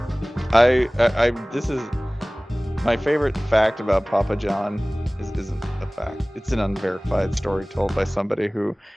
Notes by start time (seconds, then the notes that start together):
Already playing: C4 D#4 A4 C5 D#5 G5 D6
0.08 G1 D4, muted clean electric guitar stroke, snare
0.21 D#4 A4 D5, snare
0.35 F1 D#3 G3 A3 D#4 F4 A4 D5, snare
0.48 F1 D#3 G3 G#3 C4 G4 F5 G5 D#6, muted clean electric guitar stroke, kick, closed hi-hat
0.64 G#3 D#4 G4
0.78 D#3 G3 G#3 D4, muted clean electric guitar stroke, kick, open hi-hat
0.92 G1, muted clean electric guitar stroke, closed hi-hat
1.07 G1, muted clean electric guitar stroke, snare, clap, closed hi-hat
1.21 G#3 C4, muted clean electric guitar stroke
1.35 D#3 G3 G#3 C4, closed hi-hat
1.50 G#3 D#4 G4
1.64 G#3 D#4 G4, kick, closed hi-hat
1.77 D#3 G3 G#3 C4, muted clean electric guitar stroke
1.93 G#1 G#3 D#4 G4, kick, closed hi-hat
2.07 muted clean electric guitar stroke
2.20 D#3 G3 G#3 D4, muted clean electric guitar stroke, snare, clap, closed hi-hat
2.37 muted clean electric guitar stroke
2.49 A#1 G#3 C4 D#4 G4, open hi-hat
2.64 E1 G#3 D#4 G4, closed hi-hat
2.77 F1 D#3 G3 G#3 C4, muted clean electric guitar stroke, kick, closed hi-hat
2.94 G#3 D#4 G4
3.06 D#3 G3 G#3 D4, muted clean electric guitar stroke, open hi-hat
3.21 G1, muted clean electric guitar stroke, closed hi-hat
3.35 G1, muted clean electric guitar stroke, snare, clap, closed hi-hat
3.50 G#3 C4, muted clean electric guitar stroke
3.64 D#3 G3 G#3 C4, closed hi-hat
3.78 G#3 D#4 G4
3.92 muted clean electric guitar stroke, kick, closed hi-hat
4.05 D#3 G3 G#3 A#3, muted clean electric guitar stroke
4.21 G#1 G#3 D#4 G4, kick, closed hi-hat
4.36 muted clean electric guitar stroke
4.49 D#3 G3 G#3 C4, muted clean electric guitar stroke, snare, clap, closed hi-hat
4.63 muted clean electric guitar stroke
4.77 A#1 G#3 C4 D#4 G4, open hi-hat
4.92 E1 G#3 D#4 G4, closed hi-hat
5.06 F1, muted clean electric guitar stroke, kick, closed hi-hat
5.21 G#3 D#4 G4
5.35 muted clean electric guitar stroke, kick, open hi-hat
5.49 G1, muted clean electric guitar stroke
5.63 G1, muted clean electric guitar stroke, snare, clap, closed hi-hat
5.78 muted clean electric guitar stroke
5.92 closed hi-hat
6.07 G#3 D#4 G4
6.20 muted clean electric guitar stroke, kick, closed hi-hat
6.35 muted clean electric guitar stroke
6.48 G#1 G#3 D#4 G4, kick, closed hi-hat
6.63 muted clean electric guitar stroke
6.77 muted clean electric guitar stroke, snare, clap, closed hi-hat
6.91 muted clean electric guitar stroke
7.04 A#1 G#3 D#4 G4, open hi-hat
7.18 E1 G#3 D#4 G4, closed hi-hat
7.33 F1, muted clean electric guitar stroke, kick, closed hi-hat
7.48 G#3 D#4 G4
7.62 muted clean electric guitar stroke, open hi-hat
7.75 F1, muted clean electric guitar stroke, closed hi-hat
7.89 F1, muted clean electric guitar stroke, snare, clap, closed hi-hat
8.05 muted clean electric guitar stroke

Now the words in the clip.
I, I, I, this is my favorite fact about Papa John is isn't a fact. It's an unverified story told by somebody who,